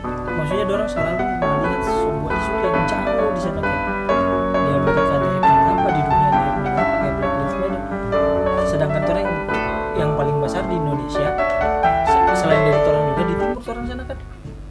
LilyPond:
<<
  \new Staff \with { instrumentName = "Grand piano" } { \time 3/4 \key b \minor \tempo 4 = 134 << { r8 b'8 cis''8 d''8 e''8 fis''8 | cis''8 b'8 a'4 b'8. cis''16 | b'8. d''16 cis''4 b'4 | cis''4 cis''8. ais'16 cis''4 |
\key d \major a''8. g''16 fis''8 a''8 g''8. fis''16 | e''4 cis''4 r4 | d''8. cis''16 d''8. e''16 d''8 b'8 | b'4 a'4 r4 |
r8 d''16 fis''16 <cis'' e''>8 <d'' fis''>8 <e'' g''>8 <fis'' a''>8 | <d'' fis''>8 <cis'' e''>8 <a' d''>2 | } \\ { <b d'>2. | <cis' fis'>2. | <b e'>2. | <ais cis'>2. |
<a cis'>2 <b e'>4 | <cis' e'>2. | <d' a'>2 <d' g'>4 | <d' fis'>2 <cis' e'>4 |
r2. | r2. | } >> }
  \new Staff \with { instrumentName = "Grand piano" } { \clef bass \time 3/4 \key b \minor b,8 b8 b,8 b8 b,8 b8 | a,8 a8 a,8 a8 a,8 a8 | g,8 g8 g,8 g8 g,8 g8 | fis,8 fis8 fis,8 fis8 fis,8 fis8 |
\key d \major fis,8 fis8 fis,8 fis8 g,8 g8 | g,8 g8 g,8 g8 g,8 g8 | fis,8 fis8 fis,8 fis8 g,8 g8 | a,8 a8 a,8 a8 a,8 a8 |
d8 fis'8 d'8 a8 e8 <cis' a'>8 | fis8 a'8 d'8 a8 g8 <d' g'>8 | }
>>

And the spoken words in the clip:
maksudnya orang selalu melihat sebuah isu tuh yang jauh di sana kayak di Amerika ada happening apa di dunia ada happening apa kayak Black Lives Matter. Sedangkan orang yang, yang paling besar di Indonesia se- selain dari orang juga di timur orang sana kan.